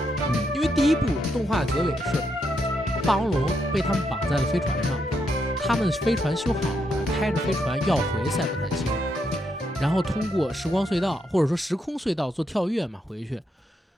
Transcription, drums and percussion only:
0.17 kick medium
0.17 snare soft
0.17 ride medium
0.17 tambourine medium
0.33 snare loud
0.33 ride medium
0.33 tambourine loud
0.62 kick medium
0.62 ride medium
0.62 tambourine medium
0.78 kick medium
0.78 ride medium
0.78 tambourine medium
1.07 kick loud
1.07 snare soft
1.07 ride medium
1.07 tambourine soft
1.17 snare soft
1.24 snare loud
1.24 ride medium
1.24 tambourine loud
1.53 kick medium
1.53 ride medium
1.53 tambourine medium
1.68 kick loud
1.68 ride medium
1.68 tambourine medium
1.97 snare soft
1.97 ride medium
1.97 tambourine medium
2.14 snare loud
2.14 ride medium
2.14 tambourine loud
2.42 ride medium
2.42 tambourine medium
2.57 kick medium
2.57 ride medium
2.57 tambourine medium
2.87 kick loud
2.87 snare soft
2.87 ride medium
2.87 tambourine soft
2.97 snare soft
3.04 snare loud
3.04 ride medium
3.04 tambourine loud
3.32 kick medium
3.32 ride medium
3.32 tambourine medium
3.48 kick loud
3.48 ride medium
3.48 tambourine medium
3.76 kick medium
3.76 snare soft
3.76 ride medium
3.76 tambourine medium
3.93 snare loud
3.93 ride medium
3.93 tambourine loud
4.22 kick medium
4.22 ride medium
4.22 tambourine medium
4.37 kick medium
4.37 ride medium
4.37 tambourine loud
4.66 kick loud
4.66 snare soft
4.66 ride medium
4.66 tambourine medium
4.76 snare soft
4.83 snare loud
4.83 ride medium
4.83 tambourine loud
5.12 kick medium
5.12 ride medium
5.12 tambourine medium
5.28 kick loud
5.28 ride medium
5.28 tambourine medium
5.57 ride medium
5.57 tambourine medium
5.73 snare loud
5.73 ride medium
5.73 tambourine loud
6.01 ride medium
6.01 tambourine medium
6.17 kick medium
6.17 ride medium
6.17 tambourine medium
6.46 kick loud
6.46 snare soft
6.46 ride medium
6.46 tambourine soft
6.55 snare soft
6.62 snare loud
6.62 ride medium
6.62 tambourine loud
6.91 kick medium
6.91 ride medium
6.91 tambourine medium
7.07 kick loud
7.07 snare medium
7.07 tambourine medium
7.36 snare medium
7.36 tambourine medium
7.44 snare medium
7.52 snare medium
7.52 tambourine loud
7.81 snare medium
7.81 tambourine medium
7.89 snare medium
7.96 kick medium
7.96 snare medium
7.96 tambourine medium
8.25 snare medium
8.25 tambourine medium
8.35 snare medium
8.42 snare loud
8.42 tambourine loud
8.71 snare loud
8.71 tambourine medium
8.79 snare loud
8.86 kick loud
8.86 closed hi-hat loud
8.86 tambourine medium
9.15 snare soft
9.15 closed hi-hat medium
9.15 tambourine medium
9.31 snare loud
9.31 closed hi-hat loud
9.31 tambourine medium
9.60 closed hi-hat medium
9.60 tambourine medium
9.75 kick medium
9.75 closed hi-hat loud
9.75 tambourine medium
10.04 kick medium
10.04 snare soft
10.04 closed hi-hat medium
10.04 tambourine soft
10.21 snare loud
10.21 closed hi-hat medium
10.21 tambourine loud
10.50 kick medium
10.50 closed hi-hat medium
10.50 tambourine medium
10.65 kick loud
10.65 closed hi-hat loud
10.65 tambourine medium
10.94 kick medium
10.94 snare soft
10.94 closed hi-hat medium
10.94 tambourine medium
11.11 snare loud
11.11 closed hi-hat loud
11.11 tambourine loud
11.39 kick medium
11.39 closed hi-hat medium
11.39 tambourine medium
11.54 kick medium
11.54 tambourine medium
11.84 tambourine soft
12.00 tambourine loud
12.29 snare loud
12.29 tambourine medium
12.38 snare loud

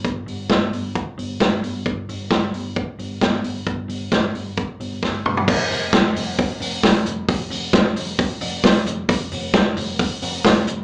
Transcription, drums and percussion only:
0.05 kick medium
0.05 closed hi-hat medium
0.28 open hi-hat medium
0.50 kick loud
0.50 snare medium
0.50 closed hi-hat medium
0.73 open hi-hat medium
0.95 kick medium
0.95 closed hi-hat medium
1.19 open hi-hat medium
1.40 kick medium
1.40 snare loud
1.40 closed hi-hat medium
1.64 open hi-hat medium
1.86 kick loud
1.86 closed hi-hat medium
2.09 open hi-hat medium
2.31 kick loud
2.31 snare loud
2.31 closed hi-hat medium
2.54 open hi-hat medium
2.76 kick medium
2.76 closed hi-hat medium
2.99 open hi-hat medium
3.21 kick loud
3.21 snare loud
3.21 closed hi-hat medium
3.44 open hi-hat medium
3.66 kick medium
3.66 closed hi-hat medium
3.89 open hi-hat medium
4.12 kick loud
4.12 snare medium
4.12 closed hi-hat medium
4.35 open hi-hat medium
4.57 kick medium
4.57 closed hi-hat medium
4.80 open hi-hat medium
5.03 kick medium
5.03 snare soft
5.26 mid tom medium
5.37 floor tom medium
5.48 kick loud
5.48 crash loud
5.71 hi-hat pedal medium
5.71 open hi-hat medium
5.93 kick loud
5.93 snare loud
5.93 hi-hat pedal medium
5.93 open hi-hat medium
6.16 hi-hat pedal medium
6.16 open hi-hat medium
6.39 kick loud
6.39 hi-hat pedal medium
6.39 open hi-hat medium
6.61 hi-hat pedal medium
6.61 open hi-hat medium
6.83 kick loud
6.83 snare loud
6.83 hi-hat pedal medium
6.83 open hi-hat medium
7.06 hi-hat pedal medium
7.06 open hi-hat medium
7.28 kick loud
7.28 hi-hat pedal medium
7.28 open hi-hat medium
7.51 hi-hat pedal medium
7.51 open hi-hat medium
7.73 kick loud
7.73 snare loud
7.73 hi-hat pedal medium
7.73 open hi-hat medium
7.96 hi-hat pedal medium
7.96 open hi-hat medium
8.18 kick loud
8.18 hi-hat pedal medium
8.18 open hi-hat medium
8.41 hi-hat pedal medium
8.41 open hi-hat medium
8.64 kick loud
8.64 snare loud
8.64 hi-hat pedal medium
8.64 open hi-hat medium
8.86 hi-hat pedal medium
8.86 open hi-hat medium
9.09 kick loud
9.09 hi-hat pedal medium
9.09 open hi-hat medium
9.31 hi-hat pedal medium
9.31 open hi-hat medium
9.54 kick loud
9.54 snare loud
9.54 hi-hat pedal medium
9.54 open hi-hat medium
9.77 hi-hat pedal medium
9.77 open hi-hat medium
9.99 kick loud
9.99 hi-hat pedal medium
9.99 open hi-hat medium
10.22 hi-hat pedal medium
10.22 open hi-hat medium
10.44 kick loud
10.44 snare loud
10.44 hi-hat pedal medium
10.44 open hi-hat medium
10.67 hi-hat pedal medium
10.67 open hi-hat medium

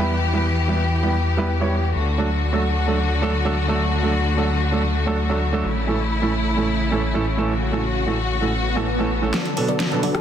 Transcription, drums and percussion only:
9.34 snare soft
9.34 closed hi-hat medium
9.45 closed hi-hat soft
9.57 open hi-hat loud
9.69 closed hi-hat soft
9.80 snare soft
9.80 closed hi-hat medium
9.92 closed hi-hat soft
10.03 open hi-hat loud
10.15 cross-stick medium
10.15 closed hi-hat soft

